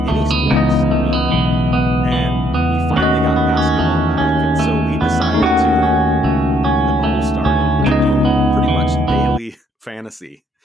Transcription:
0.00 0.44 C#3 medium
0.00 0.49 C#3 medium
0.00 1.30 E3 medium
0.00 0.45 G#3 medium
0.00 0.47 B3 medium
0.00 0.50 D#4 medium
0.00 0.52 D#4 medium
0.00 0.50 D#5 medium
0.08 0.47 D2 medium
0.08 0.31 A3 medium
0.31 0.91 B3 soft
0.45 2.88 C#3 medium
0.45 2.90 G#3 medium
0.51 1.29 C#2 medium
0.51 2.95 C#3 medium
0.51 2.93 E3 medium
0.51 2.91 B3 medium
0.51 3.36 D#4 medium
0.57 2.94 D#5 medium
0.91 1.13 A3 medium
1.13 1.72 B3 soft
1.31 2.57 B1 medium
1.31 2.11 E3 soft
1.73 2.53 B3 medium
2.12 2.95 E3 medium
2.54 2.92 E2 medium
2.54 3.03 B3 medium
2.90 5.34 D#3 medium
2.90 5.35 A3 medium
2.96 3.74 D#2 medium
2.96 5.43 D#3 medium
2.96 5.37 C#4 medium
2.96 5.41 F#4 medium
2.96 5.38 F#4 medium
3.02 5.40 D#5 medium
3.36 3.57 B3 medium
3.57 4.17 C#4 soft
3.79 4.15 E2 medium
3.79 4.58 A3 soft
4.18 4.97 D#2 medium
4.18 5.00 C#4 medium
4.59 6.22 A3 medium
5.01 5.37 E2 medium
5.01 5.21 B3 soft
5.21 5.82 C#4 soft
5.34 7.79 A3 medium
5.34 7.78 D#4 medium
5.40 6.19 D#2 loud
5.40 7.89 D#3 medium
5.40 7.81 C#4 medium
5.40 7.86 F#4 medium
5.40 7.83 F#4 medium
5.46 7.84 F#5 medium
5.83 6.64 C#4 medium
6.24 7.41 C#2 medium
6.24 7.02 A3 soft
6.64 7.45 C#4 medium
7.04 7.93 A3 medium
7.45 7.82 D2 medium
7.45 7.87 C#4 medium
7.79 9.38 C#3 medium
7.79 9.38 G#3 medium
7.86 8.69 C#2 medium
7.86 9.38 C#3 medium
7.86 9.38 B3 medium
7.86 9.38 D#4 medium
7.92 9.38 D#5 medium
8.25 9.07 B3 soft
8.68 9.05 D#2 medium
8.68 9.38 E3 soft
9.08 9.38 C#2 medium
9.08 9.38 B3 medium

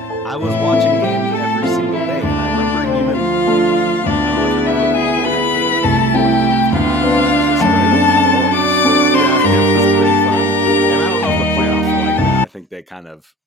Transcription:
0.00 0.39 A2 soft
0.00 0.45 C4 soft
0.00 0.45 E4 soft
0.00 0.21 C5 soft
0.00 0.45 C5 soft
0.00 0.30 E5 soft
0.00 0.18 A5 soft
0.10 0.42 A4 soft
0.42 0.72 A2 soft
0.42 1.04 E3 medium
0.42 1.03 E4 medium
0.42 1.05 E4 soft
0.42 1.05 E5 medium
0.72 1.59 C4 soft
0.72 1.59 E4 soft
0.72 1.60 A4 soft
1.02 1.35 G3 soft
1.02 1.34 G4 soft
1.02 1.32 G4 soft
1.02 1.36 G5 medium
1.33 1.62 A3 soft
1.33 1.64 A4 soft
1.33 1.65 A4 soft
1.33 1.62 A5 soft
1.62 1.94 F3 medium
1.62 2.19 C4 soft
1.62 2.20 E4 soft
1.62 1.92 F4 soft
1.62 1.95 F4 medium
1.62 2.20 A4 soft
1.62 1.71 F5 medium
1.93 2.26 E3 soft
1.93 2.22 E4 soft
1.93 2.23 E5 soft
2.22 2.53 D2 soft
2.22 2.85 D3 medium
2.22 2.87 D4 medium
2.22 2.84 D4 medium
2.22 2.88 D5 medium
2.53 3.43 A3 soft
2.53 3.43 D4 soft
2.53 3.43 A4 soft
2.85 3.19 C3 soft
2.85 3.15 C4 soft
2.85 3.15 C4 medium
2.85 3.16 C5 medium
3.15 4.08 F3 medium
3.15 4.05 F4 medium
3.15 4.08 F5 medium
3.47 4.03 A3 soft
3.47 4.03 D4 soft
3.47 4.03 A4 soft
4.06 4.36 D2 soft
4.06 5.81 B3 soft
4.06 4.64 D4 medium
4.06 4.98 D4 soft
4.06 4.68 D5 medium
4.36 5.21 B3 soft
4.36 5.22 E4 soft
4.36 5.22 G#4 soft
4.65 4.95 E4 medium
4.65 4.96 E5 medium
4.95 6.74 E4 medium
4.95 5.24 G#4 medium
4.95 5.27 G#5 medium
5.25 5.80 B3 soft
5.25 5.81 E4 soft
5.25 5.81 G#4 soft
5.25 5.84 B4 medium
5.25 5.86 B5 medium
5.83 6.13 C2 medium
5.83 6.75 A3 soft
5.83 6.12 A4 medium
5.83 6.16 A5 medium
6.13 6.69 C4 soft
6.13 6.69 E4 soft
6.13 6.71 G4 medium
6.13 6.70 A4 soft
6.13 6.74 G5 medium
6.72 7.01 D2 medium
6.72 7.05 B3 medium
6.72 8.53 D4 medium
6.72 7.62 F4 medium
6.72 7.63 F5 medium
7.02 7.57 B3 soft
7.02 7.34 C4 medium
7.02 7.57 D4 soft
7.02 7.58 B4 soft
7.32 7.63 D4 medium
7.60 7.90 F#2 medium
7.60 7.94 A3 medium
7.60 8.55 A4 medium
7.60 8.54 A5 medium
7.91 8.24 A#3 medium
7.91 8.80 C4 soft
7.91 8.80 D4 soft
7.91 8.80 A4 soft
8.23 8.54 C4 medium
8.53 10.32 D4 medium
8.53 9.46 F#4 medium
8.53 9.15 D5 medium
8.53 9.17 D6 medium
8.84 9.41 C4 soft
8.84 9.41 D4 soft
8.84 9.41 A4 soft
9.14 9.43 C5 medium
9.14 9.46 C6 medium
9.43 9.73 G2 medium
9.43 10.34 G4 medium
9.43 10.05 A#4 medium
9.43 10.04 A#5 medium
9.74 10.62 A#3 soft
9.74 10.62 D4 soft
9.74 10.62 G4 soft
10.04 10.36 A4 medium
10.04 10.34 A5 medium
10.34 11.25 D4 soft
10.34 11.24 G4 medium
10.34 11.26 A#4 medium
10.34 11.27 A#5 medium
10.65 11.22 A#3 soft
10.65 11.23 D4 soft
10.65 11.23 G4 soft
11.25 11.56 D#2 soft
11.25 12.14 G3 soft
11.25 12.14 D#4 medium
11.25 11.86 D#4 medium
11.25 11.85 D#5 medium
11.57 12.14 A#3 soft
11.57 12.15 D#4 soft
11.57 12.15 G4 soft
11.86 12.17 G4 medium
11.86 12.19 G5 medium
12.17 12.44 C2 soft
12.17 12.44 G3 soft
12.17 12.44 D#4 medium
12.17 12.44 A4 medium
12.17 12.44 A5 medium

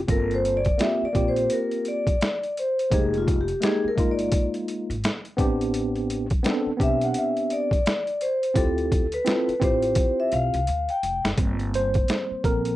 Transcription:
0.08 0.69 G1 medium
0.08 0.58 A#3 medium
0.08 0.58 C4 medium
0.08 0.59 F4 medium
0.08 0.60 A4 medium
0.08 0.34 A#4 medium
0.08 kick loud
0.08 closed hi-hat medium
0.31 0.58 C5 medium
0.31 closed hi-hat soft
0.45 closed hi-hat medium
0.57 0.81 D5 loud
0.65 kick medium
0.65 closed hi-hat soft
0.78 1.05 A#3 medium
0.78 1.05 C4 medium
0.78 1.06 F4 medium
0.78 1.06 G4 medium
0.78 1.03 E5 medium
0.78 snare loud
0.78 closed hi-hat medium
1.02 1.28 D5 loud
1.02 muted upright bass stroke soft
1.13 1.45 A#1 medium
1.13 2.10 A#3 medium
1.13 2.11 C4 medium
1.13 2.12 F4 medium
1.13 2.12 G4 medium
1.13 kick medium
1.13 closed hi-hat medium
1.28 1.50 C5 loud
1.36 closed hi-hat medium
1.50 1.84 A#4 medium
1.50 closed hi-hat loud
1.71 closed hi-hat soft
1.85 2.53 D5 loud
1.85 closed hi-hat medium
2.07 kick medium
2.07 closed hi-hat medium
2.21 snare loud
2.21 closed hi-hat medium
2.43 closed hi-hat soft
2.57 2.94 C5 medium
2.57 closed hi-hat medium
2.79 closed hi-hat medium
2.90 3.51 F1 loud
2.90 3.40 G#3 medium
2.90 3.41 A#3 medium
2.90 3.41 D#4 medium
2.90 3.42 G4 medium
2.90 3.17 G#4 medium
2.90 kick loud
2.90 closed hi-hat medium
3.14 3.38 F4 medium
3.14 closed hi-hat soft
3.28 kick medium
3.28 closed hi-hat medium
3.41 3.64 G4 medium
3.48 closed hi-hat medium
3.60 3.87 G#3 medium
3.60 3.88 A#3 medium
3.60 3.88 D#4 medium
3.60 3.89 G4 medium
3.60 3.87 G#4 medium
3.60 snare loud
3.60 closed hi-hat medium
3.85 4.11 A#4 medium
3.85 muted upright bass stroke soft
3.96 4.27 G1 medium
3.96 4.93 G#3 medium
3.96 4.94 A#3 medium
3.96 4.94 D#4 medium
3.96 4.95 F4 medium
3.96 kick medium
3.96 closed hi-hat medium
4.11 4.43 D5 medium
4.19 closed hi-hat medium
4.32 kick loud
4.32 closed hi-hat loud
4.54 closed hi-hat soft
4.68 closed hi-hat medium
4.90 5.01 G#1 medium
4.90 closed hi-hat medium
5.04 snare loud
5.04 closed hi-hat medium
5.25 closed hi-hat soft
5.37 6.28 A1 medium
5.37 6.25 B3 medium
5.37 6.26 C4 medium
5.37 6.26 D4 medium
5.37 6.27 G4 loud
5.37 kick loud
5.37 closed hi-hat medium
5.61 closed hi-hat medium
5.74 closed hi-hat medium
5.96 closed hi-hat soft
6.10 closed hi-hat medium
6.30 kick medium
6.30 closed hi-hat medium
6.43 6.69 B3 medium
6.43 6.70 C4 medium
6.43 6.71 D4 medium
6.43 6.71 A4 loud
6.43 snare loud
6.43 closed hi-hat medium
6.66 muted upright bass stroke soft
6.77 7.10 B1 medium
6.77 7.75 B3 medium
6.77 7.76 C4 medium
6.77 7.76 D4 medium
6.77 kick medium
6.81 7.77 G4 medium
6.81 7.03 E5 medium
6.81 closed hi-hat medium
7.01 7.17 F#5 medium
7.01 closed hi-hat medium
7.14 7.53 E5 medium
7.14 closed hi-hat loud
7.37 closed hi-hat soft
7.50 8.24 D5 medium
7.50 closed hi-hat medium
7.71 kick medium
7.71 closed hi-hat medium
7.86 snare loud
7.86 closed hi-hat medium
8.07 closed hi-hat soft
8.21 8.58 C5 medium
8.21 closed hi-hat medium
8.43 closed hi-hat medium
8.54 9.16 D2 medium
8.54 9.04 C4 medium
8.54 9.05 E4 medium
8.54 9.06 F4 medium
8.54 9.06 G4 medium
8.54 9.15 A4 medium
8.54 kick loud
8.54 closed hi-hat medium
8.78 closed hi-hat soft
8.92 kick medium
8.92 closed hi-hat medium
9.12 9.64 B4 medium
9.12 closed hi-hat medium
9.25 9.52 C4 medium
9.25 9.52 E4 medium
9.25 9.53 F4 medium
9.25 9.53 A4 medium
9.25 snare loud
9.25 closed hi-hat medium
9.48 muted upright bass stroke soft
9.48 closed hi-hat soft
9.60 9.92 A1 medium
9.60 10.57 C4 medium
9.60 10.58 E4 medium
9.60 10.58 F4 medium
9.60 10.59 G4 medium
9.60 kick loud
9.60 closed hi-hat medium
9.64 10.21 C5 loud
9.82 closed hi-hat medium
9.95 kick loud
9.95 closed hi-hat loud
10.20 10.32 E5 medium
10.32 10.51 B1 medium
10.32 10.91 F5 loud
10.32 closed hi-hat medium
10.54 10.66 C2 medium
10.54 closed hi-hat medium
10.67 10.86 D2 loud
10.67 closed hi-hat medium
10.89 11.23 G5 medium
10.89 closed hi-hat soft
11.03 11.21 F1 medium
11.03 closed hi-hat medium
11.24 11.36 F#1 medium
11.24 snare loud
11.24 closed hi-hat medium
11.37 11.98 G1 medium
11.37 12.76 G3 medium
11.37 12.44 A#3 soft
11.37 12.43 C4 medium
11.37 kick loud
11.37 closed hi-hat medium
11.59 closed hi-hat soft
11.74 12.47 C5 loud
11.74 closed hi-hat medium
11.94 kick medium
11.94 closed hi-hat medium
12.08 snare loud
12.08 closed hi-hat medium
12.31 muted upright bass stroke soft
12.44 12.74 A#1 medium
12.44 12.76 F3 medium
12.44 12.76 A#3 soft
12.44 12.76 C4 medium
12.44 12.76 A4 soft
12.44 12.76 A#4 medium
12.44 kick medium
12.44 closed hi-hat medium
12.65 closed hi-hat medium

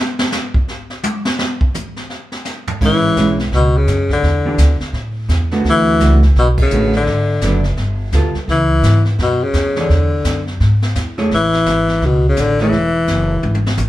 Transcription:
0.19 snare loud
0.32 snare loud
0.32 hi-hat pedal medium
0.54 kick medium
0.68 snare soft
0.90 snare soft
1.03 hi-hat pedal medium
1.03 high tom loud
1.25 snare medium
1.39 snare medium
1.61 kick medium
1.74 hi-hat pedal medium
1.74 mid tom medium
1.96 snare soft
2.10 snare soft
2.32 snare medium
2.45 snare medium
2.45 hi-hat pedal medium
2.67 floor tom loud
2.81 3.15 A1 medium
2.81 3.15 G#3 medium
2.81 3.16 C#4 medium
2.81 3.16 E4 medium
2.81 brush sweep soft
2.81 kick medium
2.81 snare soft
2.81 crash medium
2.85 3.37 E3 loud
3.16 3.51 B1 medium
3.16 3.37 G#3 medium
3.16 3.37 C#4 medium
3.16 3.38 E4 medium
3.16 kick soft
3.16 snare medium
3.16 hi-hat pedal medium
3.39 snare soft
3.52 3.86 C#2 medium
3.52 3.79 B2 medium
3.52 brush sweep soft
3.52 kick soft
3.52 snare soft
3.77 4.11 C#3 medium
3.87 4.22 F#2 medium
3.87 kick soft
3.87 snare medium
3.87 hi-hat pedal medium
4.09 4.78 D3 medium
4.09 kick soft
4.09 snare soft
4.23 4.57 E2 medium
4.23 brush sweep soft
4.23 kick soft
4.23 snare soft
4.45 4.58 E3 medium
4.45 4.58 B3 medium
4.45 4.58 D4 medium
4.45 4.58 G4 medium
4.58 4.79 D2 medium
4.58 kick soft
4.58 snare medium
4.58 hi-hat pedal medium
4.80 muted upright bass stroke soft
4.80 snare soft
4.93 5.28 A2 medium
4.93 brush sweep soft
4.93 kick soft
4.93 snare soft
5.28 5.64 E2 medium
5.28 kick soft
5.28 snare medium
5.28 hi-hat pedal medium
5.51 5.98 D3 medium
5.51 5.98 A3 medium
5.51 5.98 B3 medium
5.51 5.99 F#4 medium
5.51 snare soft
5.64 5.99 D2 medium
5.64 brush sweep soft
5.64 kick soft
5.64 snare soft
5.69 6.21 E3 loud
6.00 6.35 C#2 medium
6.00 6.21 D3 medium
6.00 6.21 A3 medium
6.00 6.21 B3 medium
6.00 6.21 F#4 medium
6.00 kick soft
6.00 snare medium
6.00 hi-hat pedal medium
6.22 snare soft
6.36 6.70 B1 medium
6.36 6.48 B2 medium
6.36 brush sweep soft
6.36 kick soft
6.36 snare soft
6.58 kick medium
6.58 ride medium
6.62 6.93 C#3 medium
6.71 7.06 A1 medium
6.71 6.92 D3 medium
6.71 6.92 A3 medium
6.71 6.92 B3 medium
6.71 6.92 F#4 medium
6.71 hi-hat pedal medium
6.93 7.62 D3 medium
6.93 snare soft
7.06 7.41 G#1 medium
7.06 brush sweep soft
7.06 kick soft
7.06 snare soft
7.41 7.76 F#1 medium
7.41 7.63 F#3 medium
7.41 7.63 B3 medium
7.41 7.64 D4 medium
7.41 kick soft
7.41 snare medium
7.41 hi-hat pedal soft
7.64 snare soft
7.77 8.12 G1 medium
7.77 brush sweep soft
7.77 kick soft
7.77 snare soft
8.12 8.33 D2 medium
8.12 8.33 G3 medium
8.12 8.34 B3 medium
8.12 8.34 F4 medium
8.12 8.34 A4 medium
8.12 kick soft
8.12 snare medium
8.12 hi-hat pedal medium
8.35 muted upright bass stroke soft
8.35 snare soft
8.48 8.82 C#2 medium
8.48 9.03 E3 medium
8.48 brush sweep soft
8.48 kick soft
8.48 snare soft
8.83 9.18 G#2 medium
8.83 kick soft
8.83 snare medium
8.83 hi-hat pedal medium
9.05 snare soft
9.18 9.53 F#2 medium
9.18 9.45 B2 medium
9.18 brush sweep soft
9.18 kick soft
9.18 snare soft
9.44 9.78 C#3 medium
9.53 9.88 F2 medium
9.53 kick soft
9.53 snare medium
9.53 hi-hat pedal soft
9.76 10.45 D3 medium
9.76 9.89 E3 medium
9.76 9.89 D4 medium
9.76 9.89 G#4 medium
9.76 9.89 C#5 medium
9.76 snare soft
9.89 10.24 E2 medium
9.89 brush sweep soft
9.89 kick soft
9.89 snare soft
10.24 10.59 F#2 medium
10.24 kick soft
10.24 snare medium
10.24 hi-hat pedal medium
10.47 snare soft
10.60 10.95 G#2 medium
10.60 brush sweep soft
10.60 kick soft
10.60 snare soft
10.82 snare medium
10.95 11.30 E2 medium
10.95 kick soft
10.95 snare medium
10.95 hi-hat pedal medium
11.18 11.30 A3 medium
11.18 11.30 E4 medium
11.18 11.30 G#4 medium
11.18 11.30 C#5 medium
11.18 snare soft
11.31 11.65 A1 medium
11.31 12.07 E3 loud
11.31 brush sweep soft
11.31 kick soft
11.31 snare soft
11.53 snare soft
11.66 12.01 G#1 medium
11.66 kick soft
11.66 snare medium
11.66 hi-hat pedal medium
11.88 snare soft
12.01 12.36 C#2 medium
12.01 brush sweep soft
12.01 kick soft
12.01 snare soft
12.05 12.26 B2 medium
12.29 12.42 C#3 medium
12.36 12.71 A1 medium
12.36 12.60 D3 loud
12.36 kick soft
12.36 snare medium
12.36 hi-hat pedal medium
12.59 13.76 E3 medium
12.59 12.72 A3 medium
12.59 12.72 E4 medium
12.59 12.72 G#4 medium
12.59 12.73 C#5 medium
12.59 snare soft
12.72 13.07 E1 medium
12.72 brush sweep soft
12.72 kick soft
12.72 snare soft
13.07 13.42 F#1 medium
13.07 kick soft
13.07 snare medium
13.07 hi-hat pedal soft
13.43 13.77 G#1 medium
13.43 high tom soft
13.55 high tom soft
13.66 snare medium
13.77 13.89 A1 medium
13.77 hi-hat pedal medium
13.77 mid tom medium

